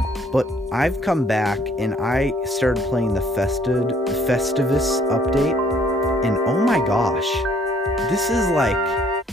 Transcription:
<<
  \new Staff \with { instrumentName = "Synth bell" } { \time 4/4 \key g \dorian \tempo 4 = 130 g'''2~ g'''8 f'''8 r4 | e'''2~ e'''8 d'''8 r4 | e'''2~ e'''8 d'''8 r4 | c'''2~ c'''8 bes''4. |
g'''2~ g'''8 f'''8 r4 | }
  \new Staff \with { instrumentName = "Flute section" } { \time 4/4 \key g \dorian << { <g' f'' a'' bes''>1~ | <g' f'' a'' bes''>1 | <c' bes' e''>1~ | <c' bes' e''>1 |
<f'' a'' bes''>1 | } \\ { d''1~ | d''1~ | d''1~ | d''1~ |
d''1 | } >> }
>>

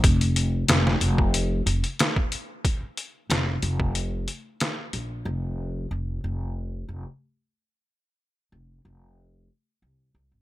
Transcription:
<<
  \new Staff \with { instrumentName = "Upright bass" } { \clef bass \time 4/4 \key c \phrygian \tempo 4 = 92 f,,4 f,,8 f,,4 f,,16 r4 r16 | r4 f,,8 f,,4 r4 bes,,8 | f,,4 f,,8 f,,4 f,,16 r4 r16 | r4 f,,8 f,,4 r8 c,8 c,16 aes,,16 | }
  \new DrumStaff \with { instrumentName = "Drums" } \drummode { \time 4/4 <hh bd>16 hh16 hh8 <hh sn>16 sn16 hh16 bd16 hh8 hh16 hh16 <hh sn>16 bd16 hh8 | <hh bd>8 hh8 <hh sn>8 hh16 bd16 hh8 hh8 <hh sn>8 hh8 | r4 r4 r4 r4 | r4 r4 r4 r4 | }
>>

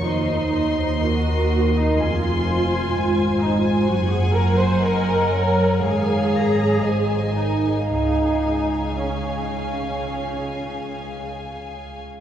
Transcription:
<<
  \new Staff \with { instrumentName = "Violin section" } { \time 4/4 \key des \major \tempo 4 = 60 c'''2 c'''4 aes''4~ | aes''2 aes''8 bes''8 aes''4 | aes''1 | }
  \new Staff \with { instrumentName = "Violin section" } { \time 4/4 \key des \major << { ees''4 ees''4 aes''2 | ges''2 f''4 ees''4 | f''1 | } \\ { c''8 c''8 bes'4 aes'8 c''4.~ | c''4 ees''8 des''8 des''4 c''8 bes'8 | aes'1 | } >> }
  \new Staff \with { instrumentName = "Viola section" } { \time 4/4 \key des \major ees'4 ges'8. ees'16 f'4. ees'16 f'16 | ges'16 aes'16 bes'16 c''16 bes'4 aes'4. ees'8 | ees'4 des'2 r4 | }
  \new Staff \with { instrumentName = "Cello section" } { \clef bass \time 4/4 \key des \major ees,2 f,4 aes,4 | ges,2 aes,4 aes,4 | des1 | }
  \new Staff \with { instrumentName = "Double bass section" } { \clef bass \time 4/4 \key des \major ees,2 f,,4 aes,,4 | ges,,2 aes,,4 aes,,4 | des,1 | }
>>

